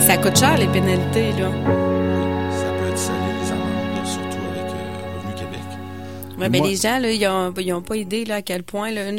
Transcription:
0, 0, Header, 1, 3, 480
1, 0, Start_track
1, 0, Key_signature, 3, "minor"
1, 0, Tempo, 500000
1, 7796, End_track
2, 0, Start_track
2, 0, Title_t, "String section"
2, 0, Program_c, 0, 48
2, 0, Note_on_c, 0, 57, 58
2, 0, Note_on_c, 0, 66, 59
2, 0, Note_on_c, 0, 73, 65
2, 1575, Note_off_c, 0, 57, 0
2, 1575, Note_off_c, 0, 66, 0
2, 1575, Note_off_c, 0, 73, 0
2, 1609, Note_on_c, 0, 66, 53
2, 1611, Note_on_c, 0, 57, 54
2, 1613, Note_on_c, 0, 73, 61
2, 5809, Note_off_c, 0, 66, 0
2, 5811, Note_off_c, 0, 57, 0
2, 5813, Note_off_c, 0, 73, 0
2, 7796, End_track
3, 0, Start_track
3, 0, Title_t, "Upright piano"
3, 0, Program_c, 1, 0
3, 0, Control_c, 1, 64, 127
3, 0, Note_on_c, 1, 42, 37
3, 0, Note_on_c, 1, 49, 38
3, 0, Note_on_c, 1, 57, 44
3, 0, Note_on_c, 1, 61, 62
3, 0, Note_on_c, 1, 62, 60
3, 0, Note_on_c, 1, 64, 63
3, 0, Note_on_c, 1, 69, 76
3, 0, Note_on_c, 1, 71, 92
3, 0, Note_on_c, 1, 73, 93
3, 326, Note_off_c, 1, 42, 0
3, 326, Note_on_c, 1, 42, 44
3, 332, Note_off_c, 1, 49, 0
3, 332, Note_on_c, 1, 49, 44
3, 338, Note_off_c, 1, 57, 0
3, 338, Note_on_c, 1, 57, 49
3, 1052, Note_off_c, 1, 73, 0
3, 1066, Note_off_c, 1, 64, 0
3, 1574, Note_off_c, 1, 42, 0
3, 1577, Note_off_c, 1, 49, 0
3, 1580, Note_off_c, 1, 57, 0
3, 1589, Note_off_c, 1, 61, 0
3, 1589, Note_on_c, 1, 61, 60
3, 1604, Note_on_c, 1, 66, 55
3, 1612, Note_on_c, 1, 42, 64
3, 1618, Note_off_c, 1, 69, 0
3, 1618, Note_on_c, 1, 69, 56
3, 1625, Control_c, 1, 64, 0
3, 1630, Note_off_c, 1, 62, 0
3, 1634, Note_off_c, 1, 71, 0
3, 1634, Note_on_c, 1, 73, 71
3, 1804, Control_c, 1, 64, 127
3, 5789, Note_off_c, 1, 61, 0
3, 5804, Note_off_c, 1, 66, 0
3, 5813, Note_off_c, 1, 42, 0
3, 5818, Note_off_c, 1, 69, 0
3, 5834, Note_off_c, 1, 73, 0
3, 7796, End_track
0, 0, End_of_file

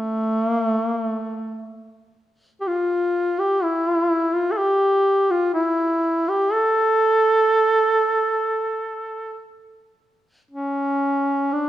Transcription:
0, 0, Header, 1, 2, 480
1, 0, Start_track
1, 0, Tempo, 961538
1, 1335, Time_signature, 4, 2, 24, 8
1, 3732, Tempo, 981997
1, 4212, Tempo, 1023891
1, 5722, End_track
2, 0, Start_track
2, 0, Title_t, "Duduk"
2, 0, Program_c, 0, 69
2, 0, Note_on_c, 0, 57, 83
2, 242, Note_off_c, 0, 57, 0
2, 242, Note_on_c, 0, 58, 83
2, 312, Note_off_c, 0, 58, 0
2, 312, Note_on_c, 0, 57, 83
2, 432, Note_off_c, 0, 57, 0
2, 432, Note_on_c, 0, 58, 83
2, 502, Note_off_c, 0, 58, 0
2, 502, Note_on_c, 0, 57, 83
2, 840, Note_off_c, 0, 57, 0
2, 1301, Note_on_c, 0, 67, 62
2, 1335, Note_on_c, 0, 65, 86
2, 1342, Note_off_c, 0, 67, 0
2, 1693, Note_on_c, 0, 67, 83
2, 1700, Note_off_c, 0, 65, 0
2, 1811, Note_on_c, 0, 64, 88
2, 1818, Note_off_c, 0, 67, 0
2, 2167, Note_on_c, 0, 65, 83
2, 2175, Note_off_c, 0, 64, 0
2, 2254, Note_on_c, 0, 69, 67
2, 2262, Note_off_c, 0, 65, 0
2, 2284, Note_on_c, 0, 67, 98
2, 2291, Note_off_c, 0, 69, 0
2, 2649, Note_on_c, 0, 65, 83
2, 2656, Note_off_c, 0, 67, 0
2, 2763, Note_off_c, 0, 65, 0
2, 2766, Note_on_c, 0, 64, 82
2, 3138, Note_on_c, 0, 67, 81
2, 3146, Note_off_c, 0, 64, 0
2, 3258, Note_on_c, 0, 69, 104
2, 3266, Note_off_c, 0, 67, 0
2, 4693, Note_off_c, 0, 69, 0
2, 5174, Note_on_c, 0, 61, 77
2, 5651, Note_on_c, 0, 62, 75
2, 5658, Note_off_c, 0, 61, 0
2, 5722, Note_off_c, 0, 62, 0
2, 5722, End_track
0, 0, End_of_file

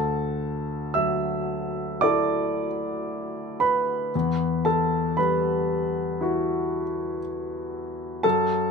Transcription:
0, 0, Header, 1, 2, 480
1, 0, Start_track
1, 0, Tempo, 1263158
1, 364, Tempo, 1067616
1, 844, Tempo, 1052632
1, 1808, Time_signature, 4, 2, 24, 8
1, 2284, Tempo, 1018676
1, 3724, Tempo, 1092896
1, 3929, End_track
2, 0, Start_track
2, 0, Title_t, "Grand piano"
2, 0, Program_c, 0, 0
2, 0, Control_c, 0, 64, 127
2, 0, Note_on_c, 0, 38, 38
2, 0, Note_on_c, 0, 69, 46
2, 0, Note_on_c, 0, 81, 61
2, 349, Note_off_c, 0, 69, 0
2, 357, Note_on_c, 0, 88, 54
2, 360, Note_on_c, 0, 76, 43
2, 363, Note_off_c, 0, 81, 0
2, 365, Note_on_c, 0, 54, 26
2, 824, Note_off_c, 0, 76, 0
2, 837, Note_on_c, 0, 86, 67
2, 840, Note_off_c, 0, 88, 0
2, 841, Note_on_c, 0, 74, 48
2, 846, Note_on_c, 0, 64, 33
2, 849, Note_on_c, 0, 69, 35
2, 1129, Note_off_c, 0, 54, 0
2, 1548, Note_off_c, 0, 74, 0
2, 1562, Note_on_c, 0, 83, 62
2, 1564, Note_off_c, 0, 86, 0
2, 1565, Note_on_c, 0, 71, 45
2, 1791, Note_off_c, 0, 64, 0
2, 1793, Note_off_c, 0, 38, 0
2, 1793, Note_off_c, 0, 69, 0
2, 1814, Note_on_c, 0, 40, 46
2, 1815, Control_c, 0, 64, 0
2, 1879, Control_c, 0, 64, 127
2, 2025, Note_off_c, 0, 71, 0
2, 2040, Note_on_c, 0, 81, 60
2, 2042, Note_off_c, 0, 83, 0
2, 2044, Note_on_c, 0, 69, 46
2, 2266, Note_off_c, 0, 69, 0
2, 2277, Note_on_c, 0, 83, 57
2, 2281, Note_off_c, 0, 81, 0
2, 2284, Note_on_c, 0, 71, 43
2, 2287, Note_on_c, 0, 55, 32
2, 2767, Note_on_c, 0, 64, 35
2, 2774, Note_on_c, 0, 66, 42
2, 3055, Note_off_c, 0, 55, 0
2, 3225, Note_off_c, 0, 71, 0
2, 3241, Note_off_c, 0, 83, 0
2, 3704, Note_off_c, 0, 64, 0
2, 3707, Note_off_c, 0, 66, 0
2, 3708, Note_off_c, 0, 40, 0
2, 3721, Note_on_c, 0, 81, 70
2, 3725, Note_on_c, 0, 69, 58
2, 3729, Note_on_c, 0, 42, 46
2, 3732, Control_c, 0, 64, 0
2, 3813, Control_c, 0, 64, 127
2, 3929, Note_off_c, 0, 42, 0
2, 3929, Note_off_c, 0, 69, 0
2, 3929, Note_off_c, 0, 81, 0
2, 3929, End_track
0, 0, End_of_file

